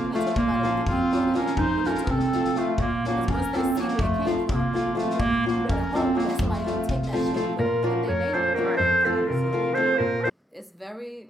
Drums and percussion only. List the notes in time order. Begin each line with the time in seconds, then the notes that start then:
0.15 snare
0.26 snare
0.36 kick
0.64 snare
0.86 kick
1.12 snare
1.34 snare
1.46 snare
1.57 kick
1.85 snare
1.95 snare
2.07 kick
2.20 snare
2.33 snare
2.45 snare
2.55 snare
2.78 kick
3.04 snare
3.28 kick
3.53 snare
3.76 snare
3.88 snare
3.99 kick
4.27 snare
4.49 kick
4.75 snare
4.98 snare
5.10 snare
5.20 kick
5.48 snare
5.69 kick
5.95 snare
6.19 snare
6.28 snare
6.39 kick
6.54 snare
6.67 snare
6.89 kick
7.02 snare
7.15 snare
7.25 snare
7.36 snare